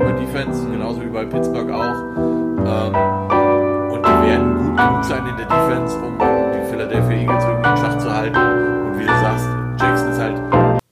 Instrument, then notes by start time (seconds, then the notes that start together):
grand piano
0.01 C2 C5
0.47 E3 B3 E4 G4
1.32 E3 B3 E4 G4
1.73 E5 B5
1.79 E6 G6
2.16 E3 B3 E4 G4
2.58 G2
2.93 B4 E5 G5 B5
3.30 D4 F#4 D5 G5 B5 D6
4.04 E2 G3 A3 D4 F#4 E5 A5 C6 E6
4.77 A1 F#5 B5 D6 F#6
5.50 E3 E5 A5 C6 E6
6.20 C4 G4 A4 D5 F#5 A5
6.94 B1
7.28 D5 G5 B5 D6
7.64 D3 F#5 B5 D6 F#6
8.34 D4 F#4 G5 C6 E6 G6
9.08 B1 A5 D6 F#6 A6
9.80 D4 G4 G5 C6 E6 G6
10.52 B1 F3 A3 D#4 G4 C5 F5 A5 C6